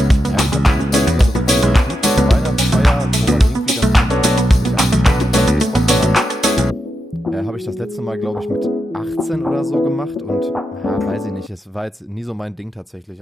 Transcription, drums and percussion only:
0.10 kick, closed hi-hat, tambourine, shaker
0.25 closed hi-hat, tambourine, shaker
0.38 clap, open hi-hat, tambourine, high bongo, shaker
0.52 closed hi-hat, tambourine, low conga, shaker
0.65 kick, clap, closed hi-hat, tambourine, shaker
0.79 high bongo, shaker
0.92 open hi-hat, tambourine, shaker
1.07 closed hi-hat, tambourine, shaker
1.19 kick, closed hi-hat, tambourine, shaker
1.35 high bongo, shaker
1.48 open hi-hat, tambourine, shaker
1.62 closed hi-hat, shaker
1.76 kick, clap, closed hi-hat, tambourine, high bongo, shaker
1.90 closed hi-hat, shaker
2.03 open hi-hat, tambourine, high conga, shaker
2.17 closed hi-hat, tambourine, high conga, shaker
2.31 kick, closed hi-hat, tambourine, high bongo, shaker
2.45 closed hi-hat, tambourine, shaker
2.58 open hi-hat, tambourine, shaker
2.72 closed hi-hat, tambourine, high bongo, low conga, shaker
2.85 kick, clap, closed hi-hat, tambourine, shaker
3.00 shaker
3.13 open hi-hat, tambourine, shaker
3.27 closed hi-hat, tambourine, high bongo, shaker
3.41 kick, closed hi-hat, tambourine, shaker
3.55 shaker
3.68 open hi-hat, tambourine, high bongo, shaker
3.82 closed hi-hat, tambourine, shaker
3.95 kick, clap, closed hi-hat, tambourine, shaker
4.10 closed hi-hat, shaker
4.24 open hi-hat, tambourine, high bongo, shaker
4.38 closed hi-hat, tambourine, shaker
4.51 kick, closed hi-hat, tambourine, shaker
4.65 closed hi-hat, tambourine, high bongo, shaker
4.78 clap, open hi-hat, tambourine, shaker
4.93 closed hi-hat, tambourine, low conga, shaker
5.06 kick, clap, closed hi-hat, tambourine, shaker
5.20 closed hi-hat, tambourine, high bongo, shaker
5.33 open hi-hat, tambourine, high conga, shaker
5.47 closed hi-hat, tambourine, shaker
5.60 closed hi-hat, tambourine, high bongo, shaker
5.75 closed hi-hat, tambourine, shaker
5.88 open hi-hat, tambourine, shaker
6.02 closed hi-hat, tambourine, high conga, shaker
6.16 clap, closed hi-hat, tambourine, high bongo, shaker
6.30 closed hi-hat, tambourine, shaker
6.43 open hi-hat, tambourine, high conga, shaker
6.57 closed hi-hat, tambourine, high bongo, high conga, shaker
6.71 crash, tambourine, high bongo
6.85 tambourine
7.13 tambourine, low conga
7.26 clap, tambourine, high bongo
7.68 tambourine, high bongo
8.23 tambourine, high bongo
8.36 clap
8.64 high bongo
8.92 tambourine
9.06 tambourine
9.18 clap, high bongo
9.33 tambourine, low conga
9.46 clap, tambourine
9.61 tambourine, high bongo
9.88 tambourine
10.02 tambourine
10.15 tambourine, high bongo
10.43 tambourine
10.56 clap, tambourine, high bongo
10.71 tambourine
10.84 high conga
10.98 tambourine, high conga
11.10 tambourine, high bongo
11.25 tambourine

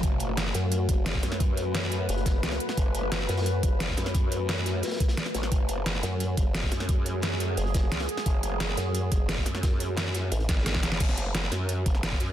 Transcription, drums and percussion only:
0.03 kick, closed hi-hat
0.19 closed hi-hat
0.37 snare, closed hi-hat
0.54 snare, closed hi-hat
0.72 closed hi-hat
0.89 kick, closed hi-hat
1.05 snare, closed hi-hat, open hi-hat
1.14 kick, snare
1.23 snare, closed hi-hat
1.32 snare, closed hi-hat
1.40 kick, closed hi-hat
1.57 closed hi-hat
1.75 snare, closed hi-hat
1.92 closed hi-hat
2.09 closed hi-hat
2.17 closed hi-hat
2.26 kick, snare, closed hi-hat
2.43 snare, closed hi-hat
2.52 snare, closed hi-hat
2.60 closed hi-hat
2.69 snare, closed hi-hat
2.77 kick, closed hi-hat
2.95 closed hi-hat
3.12 snare, closed hi-hat
3.28 snare, closed hi-hat
3.37 snare, closed hi-hat
3.41 snare, closed hi-hat
3.46 closed hi-hat
3.63 kick, closed hi-hat
3.80 snare, closed hi-hat, open hi-hat
3.89 kick, snare
3.97 snare, closed hi-hat
4.06 snare, closed hi-hat
4.14 kick, closed hi-hat
4.32 closed hi-hat
4.49 snare, closed hi-hat
4.66 snare, closed hi-hat
4.83 snare, closed hi-hat
4.87 snare, closed hi-hat
4.91 snare, closed hi-hat
4.96 kick, snare, closed hi-hat
5.00 snare, closed hi-hat
5.08 snare, closed hi-hat
5.17 snare, closed hi-hat
5.26 snare, closed hi-hat
5.34 snare, closed hi-hat
5.43 snare
5.52 kick, closed hi-hat
5.68 closed hi-hat
5.86 snare, closed hi-hat
6.03 snare, closed hi-hat
6.20 closed hi-hat
6.37 kick, closed hi-hat
6.55 snare, closed hi-hat, open hi-hat
6.63 kick, snare
6.72 snare, closed hi-hat
6.80 snare, closed hi-hat
6.89 kick, closed hi-hat
7.06 closed hi-hat
7.22 snare, closed hi-hat
7.40 closed hi-hat
7.57 closed hi-hat
7.67 closed hi-hat
7.74 kick, snare, closed hi-hat
7.92 snare, closed hi-hat
8.00 snare, closed hi-hat
8.09 closed hi-hat
8.17 snare, closed hi-hat
8.26 kick, closed hi-hat
8.43 closed hi-hat
8.60 snare, closed hi-hat
8.77 snare, closed hi-hat
8.94 closed hi-hat
9.12 kick, closed hi-hat
9.29 snare, closed hi-hat, open hi-hat
9.36 kick, snare
9.46 snare, closed hi-hat
9.55 snare
9.63 kick, snare, closed hi-hat
9.80 closed hi-hat
9.97 snare, closed hi-hat
10.14 snare, closed hi-hat
10.31 closed hi-hat
10.40 closed hi-hat
10.49 kick, snare, closed hi-hat
10.58 snare
10.66 snare, closed hi-hat
10.75 kick, snare
10.83 snare, closed hi-hat
10.92 snare
11.00 kick, closed hi-hat, crash
11.09 snare
11.17 closed hi-hat
11.34 snare, closed hi-hat
11.52 snare, closed hi-hat
11.69 closed hi-hat
11.86 kick, closed hi-hat
11.95 snare
12.03 snare, closed hi-hat, open hi-hat
12.12 kick, snare
12.20 closed hi-hat

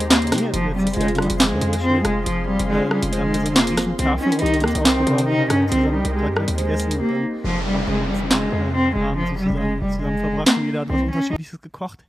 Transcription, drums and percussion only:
0.00 closed hi-hat
0.11 snare, clap
0.22 closed hi-hat
0.27 closed hi-hat
0.32 cross-stick, snare, closed hi-hat
0.38 closed hi-hat
0.54 closed hi-hat
0.87 closed hi-hat
0.93 closed hi-hat
1.01 closed hi-hat
1.08 closed hi-hat
1.15 cross-stick, closed hi-hat
1.22 closed hi-hat
1.30 closed hi-hat
1.40 snare, clap, closed hi-hat
1.61 closed hi-hat
1.73 closed hi-hat
2.05 cross-stick, closed hi-hat
2.26 closed hi-hat
2.59 closed hi-hat
2.91 cross-stick
3.03 closed hi-hat
3.13 closed hi-hat
3.34 closed hi-hat
3.46 closed hi-hat
3.56 snare, clap
3.67 closed hi-hat
3.77 cross-stick, snare, closed hi-hat
3.99 closed hi-hat
4.32 closed hi-hat
4.39 closed hi-hat
4.46 closed hi-hat
4.54 closed hi-hat
4.60 cross-stick, closed hi-hat
4.68 closed hi-hat
4.75 closed hi-hat
4.85 snare, clap, closed hi-hat
5.07 closed hi-hat
5.18 closed hi-hat
5.50 cross-stick, closed hi-hat
5.72 closed hi-hat
6.05 closed hi-hat
6.37 cross-stick
6.48 closed hi-hat
6.58 closed hi-hat
6.80 closed hi-hat
6.91 closed hi-hat
8.31 snare, clap
10.46 snare, clap

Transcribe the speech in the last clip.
bei mir letztes Jahr gemacht, das war sehr schön. Ähm, da haben wir so eine riesen Tafelrunde uns aufgebaut und haben dann zusammen Raclette gegessen und dann halt den ganzen ähm, Abend sozusagen zusammen verbracht und jeder hat was Unterschiedliches gekocht.